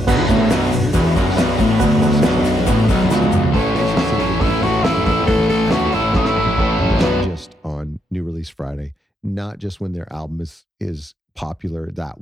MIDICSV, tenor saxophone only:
0, 0, Header, 1, 2, 480
1, 0, Start_track
1, 0, Key_signature, 2, "minor"
1, 0, Tempo, 433839
1, 87, Time_signature, 4, 2, 24, 8
1, 10407, End_track
2, 0, Start_track
2, 0, Title_t, "Tenor saxophone"
2, 0, Program_c, 0, 66
2, 3902, Note_on_c, 0, 61, 83
2, 4883, Note_on_c, 0, 64, 88
2, 4900, Note_off_c, 0, 61, 0
2, 5128, Note_on_c, 0, 66, 90
2, 5145, Note_off_c, 0, 64, 0
2, 5354, Note_on_c, 0, 64, 100
2, 5370, Note_off_c, 0, 66, 0
2, 5587, Note_off_c, 0, 64, 0
2, 5594, Note_on_c, 0, 64, 89
2, 5821, Note_off_c, 0, 64, 0
2, 5828, Note_on_c, 0, 69, 97
2, 6058, Note_off_c, 0, 69, 0
2, 6074, Note_on_c, 0, 69, 94
2, 6324, Note_on_c, 0, 66, 86
2, 6340, Note_off_c, 0, 69, 0
2, 6577, Note_on_c, 0, 64, 96
2, 6594, Note_off_c, 0, 66, 0
2, 6807, Note_off_c, 0, 64, 0
2, 6813, Note_on_c, 0, 64, 87
2, 7484, Note_off_c, 0, 64, 0
2, 7766, Note_on_c, 0, 59, 88
2, 7988, Note_off_c, 0, 59, 0
2, 10407, End_track
0, 0, End_of_file